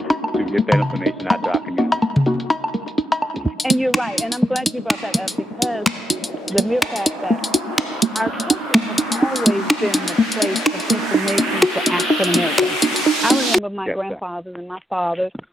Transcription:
0.00 D#1
0.10 D#4, closed hi-hat, cowbell
0.24 low woodblock
0.34 C#2 A#3 C#4 D#4 F#4, closed hi-hat
0.48 D#1, closed hi-hat
0.58 A#3, closed hi-hat
0.72 mid tom, cowbell
0.82 D#1 D#4, closed hi-hat, low woodblock
0.96 D#1, closed hi-hat
1.06 D#4, closed hi-hat
1.20 closed hi-hat
1.30 D#1 A#3, cowbell
1.44 closed hi-hat, low woodblock
1.54 D#4, closed hi-hat
1.78 A#3 C#4 D#4 F#4, closed hi-hat
1.92 D#1, closed hi-hat, cowbell
2.02 A#3, closed hi-hat, low woodblock
2.16 mid tom
2.26 C#2 A#3 C#4 D#4 F#4, closed hi-hat
2.40 D#1, closed hi-hat
2.50 D#4, closed hi-hat, cowbell
2.64 low woodblock
2.74 A#3, closed hi-hat
2.88 closed hi-hat
2.98 D#4, closed hi-hat
3.12 closed hi-hat, cowbell
3.22 D#4, low woodblock
3.36 C#2, closed hi-hat
3.46 D#4, riser
3.60 closed hi-hat
3.70 A#3 C#4 D#4 F#4, closed hi-hat
3.94 D#4, finger snap
4.18 A#3 C#4 D#4 F#4, closed hi-hat
4.32 closed hi-hat
4.42 A#3
4.56 closed hi-hat
4.66 D#4, closed hi-hat
4.90 D#4, finger snap
5.14 A#3, closed hi-hat
5.28 closed hi-hat
5.38 D#4
5.62 A#3 C#4 D#4 F#4, closed hi-hat
5.86 A#3, finger snap
6.10 A#3 C#4 D#4 F#4, closed hi-hat
6.24 closed hi-hat
6.34 D#4
6.48 closed hi-hat
6.58 A#3, closed hi-hat
6.82 D#4, finger snap
6.96 closed hi-hat
7.06 D#4, closed hi-hat
7.30 A#3
7.44 closed hi-hat
7.54 A#3 C#4 D#4 F#4, closed hi-hat
7.78 D#4, finger snap
8.02 A#3 C#4 D#4 F#4, closed hi-hat
8.16 closed hi-hat
8.26 D#4
8.40 closed hi-hat
8.50 D#4, closed hi-hat
8.74 A#3, finger snap
8.98 D#4, closed hi-hat
9.12 closed hi-hat
9.22 D#4
9.36 closed hi-hat
9.46 A#3 C#4 D#4 F#4, closed hi-hat
9.70 D#4, finger snap
9.94 D#4, closed hi-hat
10.08 closed hi-hat
10.18 A#3
10.32 closed hi-hat
10.42 D#4, closed hi-hat
10.56 closed hi-hat
10.66 D#4, finger snap
10.80 closed hi-hat
10.90 A#3, closed hi-hat
11.14 D#4
11.28 closed hi-hat
11.38 A#3 C#4 D#4 F#4, closed hi-hat
11.62 F#4, finger snap
11.86 A#3 C#4 D#4 F#4, closed hi-hat
12.00 closed hi-hat
12.10 D#4
12.24 closed hi-hat
12.34 A#3 C#4 D#4 F#4, closed hi-hat
12.58 F#4, finger snap
12.82 A#3 C#4 D#4 F#4, closed hi-hat
12.96 closed hi-hat
13.06 D#4
13.30 A#3 C#4 D#4 F#4, closed hi-hat
13.54 F#4, finger snap

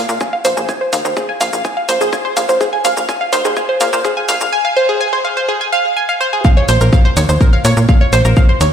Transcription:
0.09 A#2, shaker
0.21 G#5, kick, shaker
0.33 F5
0.45 A#1 C5, open hi-hat, shaker
0.57 A#1 G#4, shaker
0.69 G#5, kick, shaker
0.81 C5
0.93 D#2 F5, open hi-hat, shaker
1.05 D#2 C5, shaker
1.17 G#4, kick, shaker
1.29 G#5
1.41 A#1 F5, open hi-hat, shaker
1.53 A#1, shaker
1.65 G#5, kick, shaker
1.77 F5
1.89 A#1 C5, open hi-hat, shaker
2.01 A#1 G#4, shaker
2.13 G#5, kick, shaker
2.25 C5
2.37 A#1 F5, open hi-hat, shaker
2.49 A#1 C5, shaker
2.61 G#4, kick, shaker
2.73 G#5
2.85 A#1 F5, open hi-hat, shaker
2.97 A#1, shaker
3.09 G#5, kick, shaker
3.21 F5
3.33 D#2 C5, open hi-hat, shaker
3.45 D#2 G#4, shaker
3.57 G#5, kick, shaker
3.69 C5
3.81 A#2 F5, open hi-hat, shaker
3.93 A#2 C5, shaker
4.05 G#4, kick, shaker
4.17 G#5
4.29 A#1 F5, open hi-hat, shaker
4.41 A#1, shaker
4.53 G#5
4.65 F5
4.76 C5
4.89 G#4
5.01 G#5
5.13 C5
5.25 F5
5.37 C5
5.48 G#4
5.61 G#5
5.72 F5
5.97 G#5
6.09 F5
6.21 C5
6.33 G#4
6.45 F5, kick, shaker
6.57 C#5
6.69 A#1 C5, open hi-hat, shaker
6.81 A#1 A#4, shaker
6.93 F5, kick, shaker
7.05 C5
7.17 D#2 C#5, open hi-hat, shaker
7.29 D#2 C5, shaker
7.41 A#4, kick, shaker
7.53 F5
7.65 A#2 C#5, open hi-hat, shaker
7.77 A#2, shaker
7.89 F5, kick, shaker
8.01 C#5
8.13 A#1 C5, open hi-hat, shaker
8.25 A#1 A#4, shaker
8.37 F5, kick, shaker
8.49 C5
8.61 D#2 C#5, open hi-hat, shaker

